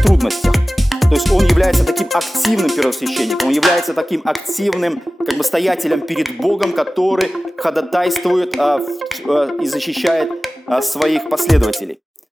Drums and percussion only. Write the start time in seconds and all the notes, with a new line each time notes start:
0.07 kick, cabasa
0.20 cabasa
0.30 open hi-hat
0.44 cabasa
0.54 finger snap, kick, cabasa
0.68 cabasa
0.78 open hi-hat
0.92 finger snap
1.02 kick, cabasa
1.16 cabasa
1.26 open hi-hat
1.39 cabasa
1.50 finger snap, kick, cabasa
1.63 cabasa
1.73 open hi-hat
1.87 cabasa
1.97 cabasa
2.11 cabasa
2.21 open hi-hat
2.35 cabasa
2.45 finger snap, cabasa
2.59 cabasa
2.69 open hi-hat
2.82 finger snap, cabasa
2.92 cabasa
3.06 cabasa
3.16 open hi-hat
3.30 cabasa
3.40 finger snap, cabasa
3.54 cabasa
3.64 clap, open hi-hat
3.78 cabasa
4.35 finger snap
4.73 finger snap
5.31 finger snap
6.26 finger snap
6.63 finger snap
7.21 finger snap
8.16 finger snap
8.54 finger snap
9.11 finger snap
10.07 finger snap
10.44 finger snap
11.02 finger snap
11.50 kick, cabasa
11.63 cabasa
11.73 closed hi-hat